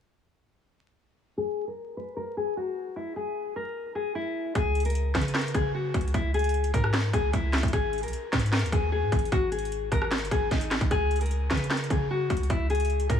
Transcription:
1.37 G#4
1.67 A#4
1.97 B4
2.17 A#4
2.37 G#4
2.57 F#4
2.96 E4
3.16 G#4
3.56 A#4
3.95 G#4
4.15 E4
4.55 C#2 G#4, kick, closed hi-hat
4.75 closed hi-hat
4.80 closed hi-hat
4.85 A#4, closed hi-hat
4.90 closed hi-hat
4.95 closed hi-hat
5.15 C#3 B4, kick, snare, clap, closed hi-hat
5.21 closed hi-hat
5.28 closed hi-hat
5.35 A#4, snare, clap, closed hi-hat
5.41 closed hi-hat
5.48 closed hi-hat
5.54 C#3 G#4, kick, closed hi-hat
5.75 F#4
5.94 C#2, kick, closed hi-hat
6.01 closed hi-hat
6.08 closed hi-hat
6.14 C#2 E4, kick, closed hi-hat
6.34 G#4, closed hi-hat
6.39 closed hi-hat
6.44 closed hi-hat
6.49 closed hi-hat
6.54 closed hi-hat
6.64 closed hi-hat
6.74 G#2 A#4, kick, closed hi-hat
6.84 cross-stick
6.94 snare, clap, closed hi-hat
7.13 C#2 G#4, kick, closed hi-hat
7.33 C#2 E4, kick, closed hi-hat
7.53 snare, clap, closed hi-hat
7.58 closed hi-hat
7.63 C#2, kick, closed hi-hat
7.68 closed hi-hat
7.73 G#1 G#4, kick, closed hi-hat
7.93 closed hi-hat
7.98 closed hi-hat
8.03 B1 A#4, closed hi-hat
8.08 closed hi-hat
8.13 closed hi-hat
8.32 G#2 B4, kick, snare, clap, closed hi-hat
8.39 closed hi-hat
8.46 closed hi-hat
8.52 A#4, snare, clap, closed hi-hat
8.59 D#2, closed hi-hat
8.66 closed hi-hat
8.72 D#2 G#4, kick, closed hi-hat
8.92 G#4
9.02 G#2
9.12 G#1, kick, closed hi-hat
9.19 closed hi-hat
9.25 closed hi-hat
9.32 G#1 F#4, kick, closed hi-hat
9.52 G#4, closed hi-hat
9.59 closed hi-hat
9.65 closed hi-hat
9.72 closed hi-hat
9.92 G#1 A#4, kick, cross-stick, closed hi-hat
10.02 cross-stick
10.11 snare, clap, closed hi-hat
10.18 F#1, closed hi-hat
10.25 closed hi-hat
10.31 G#1 G#4, kick, closed hi-hat
10.51 G#1 D#4, kick, snare, closed hi-hat
10.61 closed hi-hat
10.71 snare, clap, closed hi-hat
10.81 G#1, kick, closed hi-hat
10.91 C#2 G#4, kick, closed hi-hat
11.11 closed hi-hat
11.16 closed hi-hat
11.21 A#4, closed hi-hat
11.26 closed hi-hat
11.31 closed hi-hat
11.51 C#3 B4, kick, snare, clap, closed hi-hat
11.57 closed hi-hat
11.64 closed hi-hat
11.70 A#4, snare, clap, closed hi-hat
11.77 closed hi-hat
11.84 closed hi-hat
11.90 C#3 G#4, kick, closed hi-hat
12.11 F#4
12.30 C#2, kick, closed hi-hat
12.37 closed hi-hat
12.43 closed hi-hat
12.50 C#2 E4, kick, closed hi-hat
12.70 G#4, closed hi-hat
12.75 closed hi-hat
12.80 closed hi-hat
12.85 closed hi-hat
12.90 closed hi-hat
13.00 closed hi-hat
13.09 G#2 A#4, kick, closed hi-hat

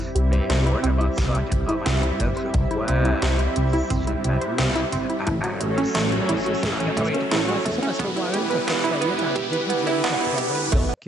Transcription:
Already playing: G3 C4 E4, riser
0.00 E4
0.15 C2 G4, closed hi-hat
0.32 C5, closed hi-hat
0.49 C2 C4, snare, closed hi-hat
0.66 E4, closed hi-hat
0.83 C2 C4, closed hi-hat
1.00 E4, closed hi-hat
1.17 C2 G4, kick, snare, closed hi-hat
1.34 C5, closed hi-hat
1.52 C2 C4, kick, closed hi-hat
1.68 E4, closed hi-hat
1.85 C2 C4, snare, closed hi-hat
2.03 E4, closed hi-hat
2.20 G1 G4, kick, closed hi-hat
2.37 C5, closed hi-hat
2.54 C2 C4, kick, closed hi-hat
2.71 E4, closed hi-hat
2.88 C2 C4, closed hi-hat
3.05 E4, closed hi-hat
3.22 C2 G4, snare, closed hi-hat
3.39 C5, closed hi-hat
3.56 C2 C4, closed hi-hat
3.73 E4, closed hi-hat
3.90 C2 C4, kick, closed hi-hat
4.07 E4, closed hi-hat
4.24 C2 G4, closed hi-hat
4.41 C5, closed hi-hat
4.58 C2 C4, snare, closed hi-hat
4.75 E4, closed hi-hat
4.92 G1 C4, kick, closed hi-hat
5.09 E4, closed hi-hat
5.26 A1 F#3 A3 C#4 E4, kick, closed hi-hat
5.44 F#4, closed hi-hat
5.60 A1 A3, closed hi-hat
5.78 C#4, closed hi-hat
5.95 A1 A3, snare, closed hi-hat
6.12 C#4, closed hi-hat
6.29 A1 E4, closed hi-hat
6.46 F#4, closed hi-hat
6.63 A1 A3, kick, snare, closed hi-hat
6.80 C#4, closed hi-hat
6.97 A1 A3, kick, closed hi-hat
7.14 C#4, closed hi-hat
7.31 A1 E4, snare, closed hi-hat
7.48 F#4, closed hi-hat
7.65 E2 A3, kick, closed hi-hat
7.82 C#4, closed hi-hat
7.99 E1 E3 G3 B3, kick, closed hi-hat
8.16 E4, closed hi-hat
8.33 E1 G4, closed hi-hat
8.50 B4, closed hi-hat
8.67 E1 B3, snare, closed hi-hat
8.84 E4, closed hi-hat
9.01 E1 B3, closed hi-hat
9.18 E4, closed hi-hat
9.35 E1 G4, kick, closed hi-hat, swell
9.53 B4, closed hi-hat
9.69 E1 B3, closed hi-hat
9.87 E4, closed hi-hat
10.04 E1 B3, snare, closed hi-hat
10.21 E4, closed hi-hat
10.38 E1 G4, kick, closed hi-hat
10.55 B4, closed hi-hat
10.72 B1 D3 A3 B3, kick, closed hi-hat, crash, impact
10.89 B3

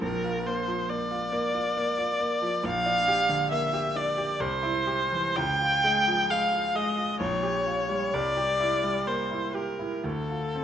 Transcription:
0.02 A#1 A#4
0.24 F4
0.46 A#3 C5
0.67 F3
0.89 A#3 D5
1.11 F4
1.32 A#3
1.54 F4
1.77 A#3
1.98 F4
2.20 A#3
2.42 F3
2.64 A#1 F5
2.86 D4
3.08 G4
3.29 D3
3.51 A#3 E5
3.73 G4
3.96 D4 D5
4.18 G4
4.40 C2 C5
4.63 E4
4.87 G4
5.12 E3
5.37 C#2 G5
5.61 F4
5.84 G#3
6.08 F3
6.30 G#3 F5
6.52 F4
6.75 G#3 D#5
6.98 F4
7.20 A#1 C#5
7.43 G4
7.66 F4
7.89 G3
8.14 C2 D5
8.37 G4
8.60 E4
8.83 G3
9.07 A#3 C5
9.31 E4
9.55 G4 A#4
9.79 E4
10.04 D2 A4
10.30 F4
10.55 C4

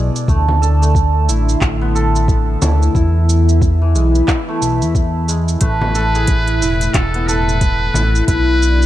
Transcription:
Already playing: B1 B2 E3 G#3 B3 E4 D5
0.16 shaker
0.28 D2 D3 A3, kick, shaker
0.40 A3
0.48 frame drum
0.62 A4, shaker
0.82 A3 E5, shaker
0.95 kick, shaker
1.28 A1 E4, shaker
1.34 C6
1.49 shaker
1.61 A1, kick, clap, shaker
1.81 B3
1.95 A4, shaker
2.16 shaker
2.28 kick, shaker
2.62 D2 E4, frame drum, shaker
2.82 shaker
2.95 E2 E3 E4, kick, shaker
3.22 B3
3.29 shaker
3.49 shaker
3.62 kick, shaker
3.70 B5
3.82 E3
3.95 B1 G#3, shaker
4.15 shaker
4.28 E4, kick, clap, shaker
4.48 A3
4.61 B1, shaker
4.81 E2, shaker
4.95 kick, shaker
5.28 G#3, shaker
5.48 shaker
5.61 A1 A2 A3 B4, kick, closed hi-hat, shaker
5.75 A3 E4
5.81 frame drum
5.95 A4, shaker
6.15 G#4, shaker
6.27 kick, closed hi-hat, shaker
6.48 closed hi-hat
6.61 E1 E4, shaker
6.81 closed hi-hat, shaker
6.94 E1 A4, kick, clap, closed hi-hat, shaker
7.14 B3, closed hi-hat
7.28 A4 B4, shaker
7.49 shaker
7.61 kick, closed hi-hat, shaker
7.94 A1 E4, frame drum, shaker
8.15 shaker
8.28 B1 B2 E4 B4, kick, closed hi-hat, shaker
8.50 D5
8.56 D4
8.62 shaker

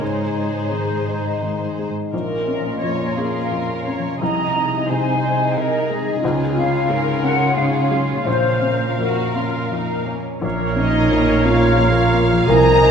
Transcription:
Already playing: G#3 G#4 G#5
0.00 G#2 D#4 G#4 C5 C#5
0.24 G#3
0.37 D#4
0.49 D#4
0.71 D#3 G#4 C5
0.95 D#4
1.08 D#4
1.19 D#5
1.42 D#3 G#4
1.65 D#4
1.79 G#3
1.89 G#3
2.12 A#1 A#2 C#4 F4 A#4
2.35 C#4
2.48 C#4 D#5
2.60 F3
2.82 F2 F4 C#5
3.06 C#5
3.17 C#4 G#4 F5
3.28 F4
3.50 F2 A#4 C#5
3.75 C#4
3.86 C#4 C#5
3.98 F3
4.20 C2 C3 D#4 G#4 D#5 A#5
4.45 G#3
4.56 D#4
4.68 D#4
4.89 C3 G#3 C5 G#5
5.14 G#4
5.25 D#4
5.36 D#5
5.57 C3 G#4 A#4 D#5
5.80 D#4
5.89 G#3 G#4
6.01 G#3
6.22 C#2 C#3 C#4 F4
6.45 C#4
6.56 C#4 F5
6.89 G#2 G#4 A#4
7.22 C#4 F#5
7.33 F5
7.55 G#2 G#4 F5
7.91 F#3 G#3
8.02 C#4
8.25 A#1 A#2 A#4 C5 F5
8.51 A#3
8.62 C#4
8.76 C#4
8.99 F2 F#4 A#4
9.24 A#4
9.35 C#4 F4
9.48 C#5
9.71 F2 D#4 A#4
9.94 C#4
10.06 A#3 C#4
10.18 A#3
10.41 A#1 A#2 A#4 C#5 F5 A#5
10.59 F3
10.76 A#3 C#4 D#4 D#5
10.95 C#4
11.11 F2 A#4
11.28 C#4
11.45 C#4 F4 C#5 F5
11.62 A#5
11.79 F2 C#5
12.14 A#3 C#4
12.32 F3
12.48 C2 C3 A#4 C5 D#5 G#5 A#5
12.66 C4
12.82 G#3 D#4

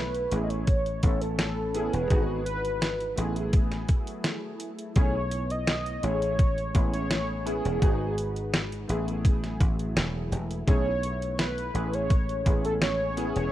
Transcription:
Already playing: B1 A3 B3 E4 B4
0.14 closed hi-hat
0.31 A1 A3 C#4 E4 G#4, closed hi-hat
0.43 D#5
0.50 C#5, closed hi-hat
0.67 E3 A3 C#4, kick, closed hi-hat
0.86 closed hi-hat
1.03 A1 B3 C#4 E4 A4, kick, closed hi-hat
1.21 A4, closed hi-hat
1.38 A4, snare, closed hi-hat
1.74 B3 C#4 E4 G#4, closed hi-hat
1.93 E1 B4, closed hi-hat
2.10 G#1 B3 D#4 F#4 G#4 B4, kick, closed hi-hat
2.45 B4, closed hi-hat
2.65 closed hi-hat
2.82 snare, closed hi-hat
3.00 closed hi-hat
3.16 A1 F#3 A3 B3 E4 G#4, closed hi-hat
3.36 closed hi-hat
3.53 kick, closed hi-hat
3.72 snare, closed hi-hat
3.89 kick, closed hi-hat
4.07 closed hi-hat
4.24 snare, closed hi-hat
4.60 closed hi-hat
4.79 closed hi-hat
4.96 B1 A3 B3 C#4 E4 G#4 C#5, kick, closed hi-hat
5.31 closed hi-hat
5.50 D#5, closed hi-hat
5.67 snare, closed hi-hat
5.86 closed hi-hat
6.03 A1 A3 C#4 E4 G#4 C#5, closed hi-hat
6.22 closed hi-hat
6.39 G#3 A3 C#4, kick, closed hi-hat
6.58 closed hi-hat
6.74 A1 B3 C#4 E4 G#4, kick, closed hi-hat
6.94 C#5, closed hi-hat
7.11 snare, closed hi-hat
7.45 B3 C#4 E4 G#4, closed hi-hat
7.65 E1, closed hi-hat
7.81 G#1 B3 D#4 F#4 G#4 B4, kick, closed hi-hat
8.18 closed hi-hat
8.36 closed hi-hat
8.54 snare, closed hi-hat
8.72 closed hi-hat
8.88 A1 F#3 A3 B3 E4 G#4, closed hi-hat
9.08 closed hi-hat
9.25 kick, closed hi-hat
9.44 snare, closed hi-hat
9.61 A1, kick, closed hi-hat
9.79 closed hi-hat
9.96 E1, snare, closed hi-hat
10.32 E1, closed hi-hat
10.51 closed hi-hat
10.67 B1 A3 B3 C#4 E4 G#4 C#5, kick, closed hi-hat
11.03 closed hi-hat
11.22 closed hi-hat
11.39 B4, snare, closed hi-hat
11.58 closed hi-hat
11.74 A1 A3 C#4 E4 G#4, closed hi-hat
11.93 C#5, closed hi-hat
12.10 G#3 C#4, kick, closed hi-hat
12.29 closed hi-hat
12.45 A1 B3 C#4 E4 G#4, kick, closed hi-hat
12.65 A4, closed hi-hat
12.82 C#5, snare, closed hi-hat
13.16 B3 C#4 E4 G#4, closed hi-hat
13.36 E1 C#5, closed hi-hat

